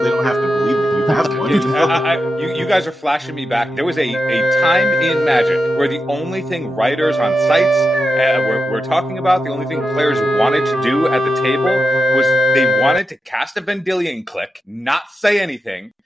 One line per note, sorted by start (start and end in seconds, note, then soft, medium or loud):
0.00 2.98 C3 medium
0.00 0.25 A#4 medium
0.24 1.19 G#4 medium
1.18 2.15 G4 medium
2.13 2.88 A#4 medium
3.15 12.98 C3 medium
4.12 5.11 C5 loud
5.09 6.04 A#4 medium
7.01 7.95 D5 medium
7.94 8.85 C5 medium
9.73 9.82 A#4 medium
9.80 10.75 G#4 medium
10.74 11.68 G4 medium
11.67 12.98 C5 loud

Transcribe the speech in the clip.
They don't have to believe that you have one. You I. I, you, you guys are flashing me back. There was a, a time in Magic where the only thing writers on sites uh, were, were talking about, the only thing players wanted to do at the table was they wanted to cast a Vendilion Clique, not say anything.